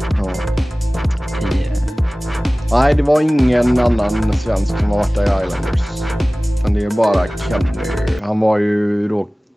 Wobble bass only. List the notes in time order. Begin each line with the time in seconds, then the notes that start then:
0.11 C2
0.24 A1
0.94 A1
1.18 A1
1.98 A1
3.39 A1
3.86 C2
3.99 A1
4.69 A1
5.26 A1
5.73 A1
7.14 A1
7.61 C2
7.74 A1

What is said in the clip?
ja. i eh, Nej, det var ingen annan svensk som har varit där i Islanders. Utan det är bara Kenny. Han var ju då...